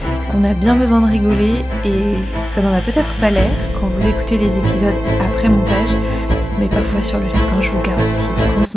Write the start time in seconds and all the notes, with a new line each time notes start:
0.02 C2 C3 E3 E4 C5 G5, cymbal swell
0.24 C3 E3 E4
0.66 C3 E3 E4
1.08 C3 E3 C4
1.28 C3 E3 E4
1.50 C3 E3 E4
1.70 A1 A2 E3 E4 A5
1.91 A2 E3 E4
2.12 A2 E3 C4
2.34 A2 E3 E4
2.54 A2 E3 E4
2.76 A2 E3 C4
2.97 A2 E3 E4
3.18 A2 E3 E4
3.37 A1 A2 E3 A3 C4 E4 C5, taiko, impact
3.58 A2 E4
3.62 A3
4.00 A2 A3 E4, taiko
4.42 A2 A3 C4
4.63 A1 A2 A3 E4
4.84 A2 A3 E4
5.04 A1 A2 A3 E4, taiko
5.26 A2 A3 E4
5.47 A1 A2 A3 C4
5.67 A2 A3 E4
5.88 A1 A2 A3 E4
6.08 A2 A3 C4
6.30 A1 A2 A3 E4, taiko
6.50 A2 A3 E4
6.70 A1 A2 E3 A3 C4 E4 C5, taiko
6.75 A3
6.93 A2 A3 E4
7.34 A2 A3 E4, taiko
7.76 A2 A3 C4
7.96 A1 A2 A3 E4
8.17 A2 A3 E4
8.37 A1 A2 A3 E4, taiko
8.59 A2 A3 E4